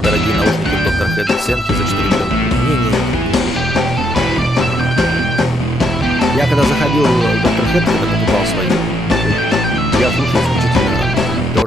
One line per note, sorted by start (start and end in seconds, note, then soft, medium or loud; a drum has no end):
0.03 0.23 E1 medium
0.03 0.23 E2 medium
0.03 0.23 E3 loud
0.03 0.43 E5 loud
0.03 kick loud
0.03 crash loud
0.24 0.44 E2 medium
0.24 0.45 E3 loud
0.24 0.45 E4 loud
0.35 kick medium
0.42 0.48 G5 medium
0.42 muted distorted electric guitar stroke medium
0.42 muted fingered electric bass stroke soft
0.42 open hi-hat medium
0.46 snare loud
0.65 0.85 D2 loud
0.65 0.85 D3 medium
0.65 0.86 D4 loud
0.65 1.29 G5 loud
0.65 kick medium
0.86 1.06 E1 medium
0.86 1.03 E2 medium
0.86 kick loud
0.86 open hi-hat medium
1.27 1.45 E5 medium
1.27 snare loud
1.27 open hi-hat medium
1.46 2.88 E5 medium
1.46 kick medium
1.69 1.88 E1 loud
1.69 1.89 E2 medium
1.69 1.90 E3 loud
1.69 kick loud
1.69 open hi-hat medium
1.89 2.09 G1 medium
1.89 2.09 G2 loud
1.89 2.10 G3 medium
2.00 kick medium
2.11 2.30 E1 medium
2.11 2.27 E2 medium
2.11 snare loud
2.11 open hi-hat medium
2.31 2.50 A1 loud
2.31 2.51 A2 medium
2.31 2.51 A3 medium
2.31 kick medium
2.51 3.09 B1 loud
2.51 3.13 B2 loud
2.51 3.13 B3 loud
2.51 kick loud
2.51 open hi-hat medium
2.92 snare loud
2.92 open hi-hat medium
3.13 3.32 E2 loud
3.13 3.34 E3 loud
3.13 3.34 E4 loud
3.13 kick medium
3.33 3.49 E1 medium
3.33 3.53 E2 medium
3.33 3.53 B2 medium
3.33 3.54 E3 medium
3.33 kick loud
3.33 snare loud
3.33 crash loud
3.55 3.70 E1 medium
3.55 3.73 E2 medium
3.55 3.73 B2 medium
3.55 3.95 G4 loud
3.74 3.90 E1 medium
3.74 3.94 E2 medium
3.74 3.94 B2 medium
3.74 snare loud
3.74 open hi-hat medium
3.96 4.11 E1 medium
3.96 4.15 E2 medium
3.96 4.15 B2 medium
3.96 4.15 A4 medium
4.15 4.46 E1 medium
4.15 4.36 E2 loud
4.15 4.36 B2 medium
4.15 4.35 B4 medium
4.15 kick loud
4.15 snare loud
4.15 open hi-hat medium
4.19 4.37 E3 loud
4.36 4.56 E2 medium
4.36 4.56 B2 medium
4.36 4.57 D5 medium
4.36 kick medium
4.56 4.88 E1 medium
4.56 4.77 E2 medium
4.56 4.77 B2 loud
4.56 snare loud
4.56 open hi-hat medium
4.61 4.79 E5 medium
4.78 4.96 E2 medium
4.78 4.96 B2 medium
4.78 5.18 G5 medium
4.97 5.28 E1 loud
4.97 5.17 E2 medium
4.97 5.18 B2 medium
4.97 5.18 E3 loud
4.97 kick loud
4.97 snare loud
4.97 open hi-hat medium
5.19 5.38 E2 medium
5.19 5.38 B2 medium
5.19 5.39 G5 loud
5.38 5.54 E1 medium
5.38 5.59 E2 medium
5.38 5.59 B2 medium
5.38 snare loud
5.38 open hi-hat medium
5.58 5.74 E1 medium
5.58 5.79 E2 medium
5.58 5.79 B2 medium
5.80 6.11 E1 loud
5.80 6.00 E2 medium
5.80 6.00 B2 medium
5.80 6.01 E4 medium
5.80 kick loud
5.80 snare loud
5.80 open hi-hat medium
6.01 6.21 E2 medium
6.01 6.21 B2 loud
6.01 6.22 E3 loud
6.01 6.22 G4 medium
6.01 kick medium
6.19 6.36 E1 loud
6.19 6.40 E2 medium
6.19 6.40 B2 medium
6.19 6.40 A4 medium
6.19 snare loud
6.19 open hi-hat medium
6.40 6.57 E1 medium
6.40 6.61 E2 medium
6.40 6.61 B2 medium
6.40 7.22 B4 medium
6.61 6.78 A1 medium
6.61 6.82 A2 medium
6.61 6.82 E3 medium
6.61 6.83 A3 loud
6.61 kick loud
6.61 snare loud
6.61 crash loud
6.83 6.98 A1 medium
6.83 7.02 A2 medium
6.83 7.03 E3 medium
7.04 7.20 A1 medium
7.04 7.23 A2 medium
7.04 7.23 E3 loud
7.04 snare loud
7.04 open hi-hat medium
7.21 7.40 A1 loud
7.21 7.44 A2 medium
7.21 7.44 E3 medium
7.21 7.43 G4 medium
7.45 7.76 A1 loud
7.45 7.65 A2 medium
7.45 7.65 E3 loud
7.45 7.66 A3 loud
7.45 7.65 E4 medium
7.45 kick loud
7.45 snare loud
7.45 open hi-hat medium
7.65 7.86 A2 medium
7.65 7.86 E3 medium
7.65 7.85 G4 medium
7.65 kick medium
7.85 8.18 A1 medium
7.85 8.06 A2 medium
7.85 8.06 E3 medium
7.85 8.66 E4 medium
7.85 snare loud
7.85 open hi-hat medium
8.08 8.26 A2 medium
8.08 8.26 E3 medium
8.27 8.58 A1 loud
8.27 8.47 A2 medium
8.27 8.47 E3 medium
8.27 8.48 A3 medium
8.27 kick loud
8.27 snare loud
8.27 open hi-hat medium
8.49 8.68 A2 medium
8.49 8.68 E3 medium
8.69 8.85 A1 medium
8.69 8.88 A2 medium
8.69 8.89 E3 medium
8.69 snare loud
8.69 open hi-hat medium
8.88 9.04 A1 medium
8.88 9.09 A2 medium
8.88 9.09 E3 medium
9.10 9.40 A1 medium
9.10 9.29 A2 medium
9.10 9.29 E3 medium
9.10 9.38 A5 medium
9.10 kick loud
9.10 snare loud
9.10 open hi-hat medium
9.31 9.51 A2 loud
9.31 9.51 E3 medium
9.31 9.51 A3 loud
9.31 kick medium
9.38 9.51 G5 loud
9.51 9.67 A1 medium
9.51 9.71 A2 medium
9.51 9.71 E3 medium
9.51 9.64 A5 medium
9.51 snare loud
9.51 open hi-hat medium
9.64 9.78 G5 medium
9.72 9.87 D2 loud
9.72 9.91 A2 medium
9.72 9.91 E3 medium
9.78 9.92 E5 medium
9.92 10.08 E1 loud
9.92 10.12 E2 medium
9.92 10.12 B2 loud
9.92 10.13 E3 medium
9.92 10.04 D5 loud
9.92 kick loud
9.92 snare loud
9.92 crash loud
10.04 10.19 E5 medium
10.14 10.29 E1 medium
10.14 10.33 E2 medium
10.14 10.33 B2 medium
10.19 10.34 D5 loud
10.34 10.50 E1 medium
10.34 10.53 E2 medium
10.34 10.53 B2 medium
10.34 10.45 B4 medium
10.34 snare loud
10.34 open hi-hat medium
10.45 10.58 A#4 medium
10.55 10.70 E1 loud
10.55 10.72 E2 medium
10.55 10.74 B2 medium
10.55 10.74 A4 medium
10.73 11.06 E1 medium
10.73 10.92 E2 loud
10.73 10.93 B2 loud
10.73 10.95 E3 loud
10.73 10.87 B4 medium
10.73 kick loud
10.73 snare loud
10.73 open hi-hat medium
10.87 11.02 A4 loud
10.93 11.14 E2 medium
10.93 11.14 B2 medium
10.93 kick medium
11.01 11.14 G4 medium
11.14 11.47 E1 medium
11.14 11.35 E2 medium
11.14 11.36 B2 loud
11.14 11.36 E4 loud
11.14 snare loud
11.14 open hi-hat medium
11.36 11.55 E2 medium
11.36 11.56 B2 medium
11.56 11.62 E1 medium
11.56 11.62 E2 medium
11.56 11.62 B2 medium
11.56 11.62 E3 loud
11.56 11.62 B4 loud
11.56 kick loud
11.56 snare loud
11.56 open hi-hat medium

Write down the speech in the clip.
дорогие наушники в Доктор Хеды, Сенхи за 4 миллиона, например. Не-не, не, не слушал. А-а. Я когда заходил в Доктор Хед, когда покупал свои эти, я слушал исключительно то,